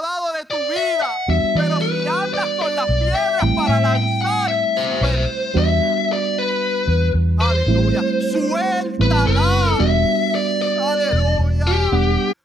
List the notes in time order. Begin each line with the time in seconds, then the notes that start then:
0.51 D5
0.76 E5
1.02 F#5
1.28 E2 G3 B3 D4 F#4 E5
1.43 muted fingered electric bass stroke
1.55 E3 D5
1.82 B4
2.34 D5
2.62 D5
2.89 B1
3.14 E5
3.40 A1 G3 A3 C4 E4 G5
3.67 A2 E5
3.95 G5
4.21 F#5
4.48 E5
4.77 C5
5.01 B1 C5
5.54 E2 G3 B3 D4 F#4 E5
6.12 D5
6.38 B4
6.88 E2
7.14 E2
7.41 C5
7.67 A1 G3 A3 C4 E4
8.99 A1 G3 B3 C4 E4 B4
9.26 F#1 B4
9.70 A4
9.79 E1 G3 B3 D4 F#4 E5
10.35 D5
10.62 D5
11.13 E1
11.39 E1
11.67 G4
11.92 E1 G3 B3 D4 F#5